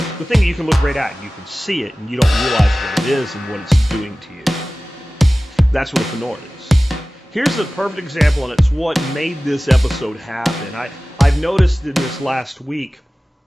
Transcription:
0.34 kick medium
0.34 open hi-hat soft
0.72 kick loud
0.72 clap medium
2.22 kick loud
2.22 open hi-hat medium
2.22 crash loud
2.59 kick medium
2.97 snare loud
2.97 open hi-hat medium
3.72 kick loud
3.72 open hi-hat medium
3.91 snare soft
4.47 snare loud
4.47 open hi-hat medium
5.21 kick loud
5.21 open hi-hat medium
5.59 kick medium
5.96 snare loud
5.96 open hi-hat medium
6.71 kick loud
6.71 open hi-hat medium
6.91 snare soft
7.46 snare loud
7.46 open hi-hat medium
8.21 kick loud
8.21 open hi-hat medium
8.59 kick medium
8.96 snare loud
8.96 open hi-hat medium
9.71 kick loud
9.71 open hi-hat medium
9.90 snare soft
10.46 snare loud
10.46 open hi-hat medium
11.21 kick loud
11.21 open hi-hat medium
11.59 kick medium
11.96 snare loud
11.96 open hi-hat medium

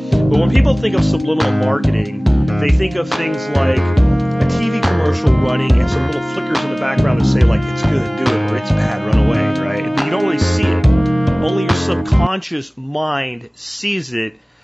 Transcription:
0.00 0.11 C3 medium
0.00 0.12 G3 medium
0.00 0.14 A#3 medium
0.00 2.23 C4 medium
0.00 0.14 D#4 medium
0.00 0.11 A#4 medium
0.00 0.11 D#5 medium
0.11 0.27 G#1 medium
0.11 2.18 C3 medium
0.11 2.18 G3 medium
0.11 2.19 G#3 medium
0.11 2.19 D#4 loud
0.11 2.25 G5 medium
0.11 closed hi-hat medium
0.34 0.49 C2 medium
0.34 closed hi-hat soft
0.55 0.70 G#1 medium
0.55 kick loud
0.55 closed hi-hat medium
0.77 closed hi-hat soft
0.98 1.13 G#1 loud
0.98 clap soft
0.98 closed hi-hat soft
1.20 muted slap bass stroke soft
1.20 closed hi-hat soft
1.41 1.71 G#2 loud
1.41 clap loud
1.41 closed hi-hat medium
1.63 closed hi-hat soft
1.84 1.99 G#1 medium
1.84 closed hi-hat medium
2.05 closed hi-hat soft
2.25 2.41 C#2 medium
2.25 3.89 C#3 medium
2.25 3.90 F3 medium
2.25 3.90 C4 medium
2.25 6.94 D#4 medium
2.25 3.90 D#4 medium
2.25 3.96 C5 medium
2.25 5.24 F5 medium
2.25 kick loud
2.25 closed hi-hat medium
2.48 2.63 G#2 medium
2.48 closed hi-hat soft
2.69 kick medium
2.69 closed hi-hat medium
2.91 closed hi-hat soft
3.12 3.99 G#3 medium
3.12 clap loud
3.12 closed hi-hat medium
3.34 closed hi-hat soft
3.55 3.70 F2 medium
3.55 closed hi-hat medium
3.77 3.91 F2 medium
3.77 closed hi-hat soft
3.96 4.13 F1 medium
3.96 5.17 C3 medium
3.96 5.18 F3 medium
3.96 5.18 G#3 medium
3.96 5.28 A#3 loud
3.96 5.19 D#4 medium
3.96 5.26 G#4 medium
3.96 kick loud
3.96 closed hi-hat medium
4.20 closed hi-hat soft
4.41 4.56 F1 loud
4.41 closed hi-hat soft
4.63 closed hi-hat soft
4.84 5.13 F2 loud
4.84 clap loud
4.84 closed hi-hat medium
5.06 closed hi-hat soft
5.25 5.41 G1 medium
5.25 6.89 C3 medium
5.25 6.90 G3 medium
5.25 6.90 A#3 medium
5.25 5.69 C4 loud
5.25 6.90 D#4 medium
5.25 10.80 C5 medium
5.25 6.97 A#5 medium
5.25 kick medium
5.25 closed hi-hat medium
5.49 closed hi-hat soft
5.69 5.85 F1 medium
5.69 6.57 F4 loud
5.69 kick loud
5.69 closed hi-hat medium
5.91 6.06 D#2 loud
5.91 closed hi-hat soft
6.12 closed hi-hat medium
6.34 closed hi-hat soft
6.55 7.14 D#4 loud
6.55 clap loud
6.55 closed hi-hat medium
6.77 closed hi-hat soft
6.96 7.13 G#1 medium
6.96 9.03 C3 medium
6.96 9.04 G3 medium
6.96 9.04 G#3 medium
6.96 9.05 D#4 loud
6.96 9.10 G5 medium
6.96 9.10 G#5 medium
6.96 closed hi-hat medium
7.20 7.34 C2 medium
7.20 closed hi-hat soft
7.41 7.56 G#1 medium
7.41 8.28 F4 loud
7.41 kick loud
7.41 closed hi-hat medium
7.63 closed hi-hat soft
7.84 7.99 G#1 loud
7.84 clap soft
7.84 closed hi-hat soft
8.06 muted slap bass stroke soft
8.06 closed hi-hat soft
8.27 8.56 G#2 loud
8.27 9.12 D#4 loud
8.27 clap loud
8.27 closed hi-hat medium
8.48 closed hi-hat soft
8.70 8.85 G#1 medium
8.70 closed hi-hat medium
8.91 closed hi-hat soft
9.11 9.27 C#2 medium
9.11 10.75 C#3 medium
9.11 10.75 F3 medium
9.11 10.76 C4 medium
9.11 9.94 D#4 loud
9.11 12.27 D#4 medium
9.11 10.76 D#4 medium
9.11 12.10 F5 medium
9.11 kick loud
9.11 closed hi-hat medium
9.34 9.49 G#2 medium
9.34 closed hi-hat soft
9.55 closed hi-hat medium
9.77 closed hi-hat soft
9.98 10.80 G#3 loud
9.98 clap loud
9.98 closed hi-hat medium
10.20 closed hi-hat soft
10.41 10.56 F2 medium
10.41 closed hi-hat medium
10.63 10.77 F2 medium
10.63 closed hi-hat soft
10.83 10.99 F1 medium
10.83 12.04 C3 medium
10.83 12.04 F3 medium
10.83 12.05 G#3 medium
10.83 11.82 A#3 loud
10.83 12.05 D#4 medium
10.83 12.12 G#4 medium
10.83 kick loud
10.83 closed hi-hat medium
11.06 closed hi-hat soft
11.27 11.42 F1 loud
11.27 closed hi-hat soft
11.49 closed hi-hat soft
11.70 11.99 F2 loud
11.70 clap loud
11.70 closed hi-hat medium
11.92 closed hi-hat soft
12.11 12.27 G1 medium
12.11 12.27 C3 medium
12.11 12.27 G3 medium
12.11 12.27 A#3 medium
12.11 12.27 C4 medium
12.11 12.27 D#4 medium
12.11 12.27 C5 medium
12.11 12.27 A#5 medium
12.11 kick medium
12.11 closed hi-hat medium

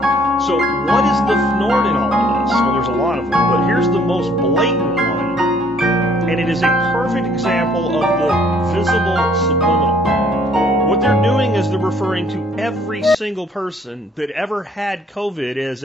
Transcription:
0.00 0.89 C#2 medium
0.00 0.40 C4 soft
0.00 0.23 C#4 soft
0.00 0.47 F4 soft
0.00 1.70 C5 soft
0.00 1.69 F5 medium
0.00 1.27 G5 medium
0.00 0.87 G#5 medium
0.00 0.90 A#5 medium
0.00 0.59 C6 medium
0.00 0.88 C#6 medium
0.00 0.91 D#6 medium
0.00 0.60 F6 medium
0.00 1.28 G6 medium
0.00 0.60 G#6 medium
0.24 0.67 C#4 soft
0.48 1.29 F4 soft
0.59 1.29 C6 medium
0.59 0.87 F6 medium
0.59 0.86 G#6 medium
0.59 3.37 C7 medium
0.68 0.92 C#4 soft
0.88 3.39 C#2 medium
0.88 2.11 G#5 medium
0.88 1.70 C#6 medium
0.88 1.68 F6 medium
0.88 3.31 G#6 medium
1.10 1.49 C4 soft
1.27 2.92 F4 soft
1.27 3.38 G5 medium
1.27 2.11 C6 medium
1.27 3.38 G6 medium
1.33 2.10 D#6 medium
1.51 1.92 C4 soft
1.69 3.38 C5 soft
1.69 2.49 F5 medium
1.69 2.51 A#5 medium
1.69 2.51 C#6 medium
1.69 2.50 F6 medium
1.93 2.33 C4 soft
2.11 2.47 A#3 soft
2.11 3.38 D#5 medium
2.11 3.32 G#5 medium
2.11 3.37 C6 medium
2.11 2.81 D#6 medium
2.35 2.73 C4 soft
2.50 2.87 A#3 soft
2.50 5.84 F5 medium
2.50 4.56 A#5 medium
2.50 3.32 F6 medium
2.54 3.32 C#6 medium
2.74 3.12 C4 soft
2.93 3.75 F4 soft
3.13 3.38 C4 soft
3.32 5.80 A#1 medium
3.32 5.84 G#5 medium
3.32 5.84 C#6 medium
3.32 4.97 F6 medium
3.32 4.97 G#6 medium
3.55 3.95 C#4 soft
3.76 5.38 F4 soft
3.96 4.37 C#4 soft
4.18 8.08 A#4 soft
4.38 4.78 C#4 soft
4.56 4.93 C4 soft
4.56 5.38 A#5 medium
4.56 5.37 D#6 medium
4.56 5.37 F#6 medium
4.56 5.36 A#6 medium
4.79 5.17 C#4 soft
4.97 5.33 C4 soft
4.97 6.62 C6 medium
4.97 5.84 F6 medium
4.97 5.83 G#6 medium
4.97 5.67 C7 medium
5.18 5.59 C#4 soft
5.37 5.84 F4 soft
5.37 8.01 A#5 medium
5.37 5.83 D#6 medium
5.37 5.83 F#6 medium
5.37 5.79 A#6 medium
5.60 5.84 C#4 soft
5.78 8.35 A#1 medium
5.78 8.00 D6 medium
5.78 6.61 G6 medium
5.78 9.72 A#6 medium
5.78 8.34 D7 loud
6.02 6.42 C4 soft
6.22 7.87 E4 soft
6.43 6.83 C4 soft
6.62 10.05 C5 soft
6.62 8.01 G5 medium
6.62 7.44 C6 medium
6.62 7.42 E6 medium
6.62 8.85 G6 medium
6.84 7.24 C4 soft
7.05 7.40 A#3 soft
7.25 7.65 C4 soft
7.43 7.82 A#3 soft
7.43 8.34 E5 medium
7.43 8.34 A5 medium
7.43 8.29 C6 medium
7.43 8.33 E6 medium
7.67 8.09 C4 soft
7.89 8.35 E4 medium
8.01 8.34 D5 medium
8.01 8.87 G5 medium
8.01 9.16 A#5 medium
8.01 8.34 D6 medium
8.10 8.51 C4 soft
8.28 10.12 F2 medium
8.28 9.61 D#5 medium
8.28 9.61 G#5 medium
8.28 8.87 D#6 medium
8.33 8.87 C6 medium
8.53 8.95 C4 soft
8.73 10.12 F4 soft
8.87 10.12 G5 medium
8.87 9.61 C6 medium
8.87 9.59 D#6 medium
8.87 10.11 G6 medium
8.96 9.40 C4 soft
9.16 10.54 A#4 soft
9.16 10.12 F5 medium
9.16 10.52 A#5 medium
9.16 11.09 C#6 medium
9.16 10.11 F6 medium
9.41 9.85 C4 soft
9.61 10.01 A#3 soft
9.61 10.12 D#5 medium
9.61 10.06 G#5 medium
9.61 10.04 C6 medium
9.61 10.11 D#6 medium
9.86 10.13 C4 soft
10.05 11.09 C#2 medium
10.05 13.15 C5 medium
10.05 11.09 E5 medium
10.05 10.89 C6 medium
10.09 11.02 G#5 medium
10.32 10.79 C#4 soft
10.53 11.09 E4 soft
10.53 13.15 A#4 soft
10.53 13.15 D#5 soft
10.53 11.09 F#5 soft
10.53 13.15 A#5 medium
10.80 11.09 C#4 soft
11.01 13.15 G#2 soft
11.01 12.02 G#4 medium
11.01 13.15 C#5 medium
11.01 13.15 G#5 medium
11.07 13.15 F5 soft
11.30 11.79 C4 soft
11.55 13.15 D#4 soft
11.80 12.27 C4 soft
12.04 13.15 G#4 soft
12.28 12.75 C4 soft
12.52 12.95 A#3 soft
12.76 13.15 C4 soft
13.01 13.15 A#3 soft
13.01 13.15 D#5 medium

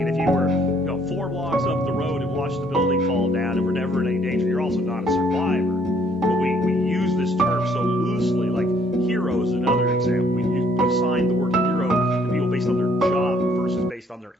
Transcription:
0.00 0.23 E1 medium
0.00 0.23 E2 medium
0.00 0.30 D3 soft
0.00 0.30 E3 medium
0.00 0.30 G#4 medium
0.00 0.16 E5 medium
0.00 0.18 G#5 loud
0.19 0.27 G#5 medium
0.26 2.72 F#1 medium
0.26 2.72 F#2 medium
0.26 1.52 C#5 medium
0.26 2.36 F#5 medium
0.68 1.37 A4 soft
1.10 1.78 C#3 soft
1.52 1.95 B2 soft
1.52 2.72 C#5 medium
1.52 2.75 C#6 medium
1.94 2.60 C#3 soft
2.35 2.75 A4 soft
2.75 3.13 F#2 medium
2.75 5.05 B4 medium
2.75 5.08 B5 medium
3.14 3.50 F#3 soft
3.14 3.50 A3 soft
3.14 3.50 F#4 soft
3.53 3.88 F#3 soft
3.53 3.88 A3 soft
3.53 3.89 F#4 soft
3.92 4.28 F#3 soft
3.92 4.28 A3 soft
3.92 4.28 F#4 soft
4.30 4.66 F#3 soft
4.30 4.66 A3 soft
4.30 4.66 F#4 soft
4.69 5.04 F#3 soft
4.69 5.04 A3 soft
4.69 5.05 F#4 soft
5.06 5.45 F#2 medium
5.06 6.18 A4 medium
5.06 6.21 A5 medium
5.46 5.81 F#3 soft
5.46 5.81 A3 soft
5.46 5.81 F#4 soft
5.85 6.19 F#3 soft
5.85 6.19 A3 soft
5.85 6.19 F#4 soft
6.22 6.58 F#3 soft
6.22 6.58 A3 soft
6.22 6.58 F#4 soft
6.22 7.37 A4 medium
6.22 7.41 A5 medium
6.61 6.97 F#3 soft
6.61 6.97 A3 soft
6.61 6.98 F#4 medium
7.01 7.37 F#3 soft
7.01 7.37 A3 soft
7.01 7.37 F#4 soft
7.40 7.78 B2 medium
7.40 9.64 D5 medium
7.40 9.67 D6 loud
7.80 8.14 F#3 soft
7.80 8.14 B3 soft
7.80 8.14 F#4 soft
8.18 8.52 F#3 soft
8.18 8.52 B3 soft
8.18 8.52 F#4 soft
8.55 8.89 F#3 soft
8.55 8.89 B3 soft
8.55 8.90 F#4 medium
8.92 9.27 F#3 soft
8.92 9.27 B3 medium
8.92 9.27 F#4 medium
9.31 9.64 F#3 soft
9.31 9.64 B3 soft
9.31 9.64 F#4 medium
9.67 10.04 B2 medium
9.67 10.76 B4 medium
9.67 10.77 B5 loud
10.04 10.38 F#3 soft
10.04 10.38 B3 medium
10.04 10.38 F#4 medium
10.43 10.76 F#3 medium
10.43 10.76 B3 medium
10.43 10.77 F#4 medium
10.79 11.13 F#3 soft
10.79 11.14 B3 soft
10.79 11.14 F#4 medium
10.79 11.15 B4 medium
10.79 11.17 B5 medium
11.17 11.50 F#3 medium
11.17 11.51 B3 soft
11.17 11.51 F#4 medium
11.53 11.87 F#3 soft
11.53 11.87 B3 soft
11.53 11.87 F#4 medium
11.53 11.88 E5 medium
11.53 11.91 E6 loud
11.90 12.26 B2 medium
11.90 12.98 D#5 medium
11.90 13.01 D#6 medium
12.28 12.61 F#3 soft
12.28 12.61 B3 soft
12.28 12.62 F#4 medium
12.65 12.98 F#3 soft
12.65 12.99 B3 soft
12.65 12.99 F#4 medium
13.01 13.36 F#3 soft
13.01 13.36 B3 soft
13.01 13.36 F#4 medium
13.01 13.91 C#5 medium
13.01 13.91 C#6 loud
13.40 13.74 F#3 soft
13.40 13.73 B3 soft
13.40 13.74 F#4 medium
13.77 13.91 F#3 soft
13.77 13.91 B3 soft
13.77 13.91 F#4 soft

